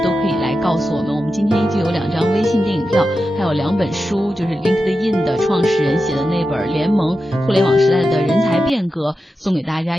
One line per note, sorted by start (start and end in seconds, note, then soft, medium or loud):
0.00 1.28 E4 medium
0.06 1.50 D2 medium
0.30 1.48 A3 soft
0.30 0.78 D4 soft
0.79 1.50 D4 soft
1.51 2.92 G2 medium
1.51 4.41 D3 soft
1.51 2.93 A#3 soft
1.51 1.84 F4 medium
1.85 2.70 F4 medium
2.21 2.43 A4 medium
2.44 2.92 A#4 medium
2.93 3.92 G2 medium
2.93 3.16 C5 medium
3.16 4.40 A#4 medium
3.68 5.13 F4 soft
3.92 4.17 F2 medium
4.17 4.41 E2 medium
4.42 5.85 D2 medium
4.65 5.62 A4 medium
5.13 5.38 F4 medium
5.39 6.11 G4 medium
5.63 7.07 A4 medium
5.86 7.31 D2 medium
6.12 7.35 D4 soft
6.12 6.59 F4 soft
6.60 7.29 F4 soft
7.32 8.70 C3 medium
7.56 8.03 G4 medium
8.03 8.27 F4 medium
8.29 8.70 E4 loud
8.52 8.70 D4 medium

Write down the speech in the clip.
都可以来告诉我们。我们今天依旧有两张微信电影票，还有两本书，就是 LinkedIn 的创始人写的那本《联盟互联网时代的人才变革》，送给大家。